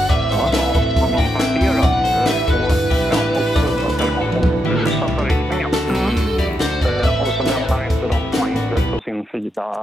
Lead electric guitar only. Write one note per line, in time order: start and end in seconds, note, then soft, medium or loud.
0.00 0.11 F#5 loud
0.10 0.52 E5 loud
0.53 1.20 E5 loud
1.19 1.79 G5 loud
1.84 2.24 F#5 loud
2.27 2.49 E5 loud
2.50 4.83 B4 medium
5.95 6.35 A4 medium
6.39 6.45 D5 medium
6.61 6.83 C5 loud
6.82 7.04 D5 medium
7.04 7.65 E5 loud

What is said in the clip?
Ja. Så har, har någon parkerat eh, på ja, mot, vad säger man, motsatta riktningen. Mm. Eh, och så lämnar inte de som har hindret på sin sida